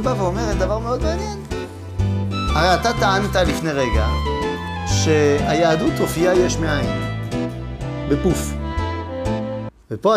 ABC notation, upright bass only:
X:1
M:4/4
L:1/8
Q:"Swing" 1/4=124
K:C
V:1 name="Upright bass" clef=bass
C,,2 B,,,2 D,,2 ^F,,2 | G,,2 D,,2 C,,2 E,,2 | D,,2 F,,2 G,,2 D,,2 | C,, z G,,,2 A,,,2 B,,,2 |
C,,2 D,,2 F,,2 A,,2 |]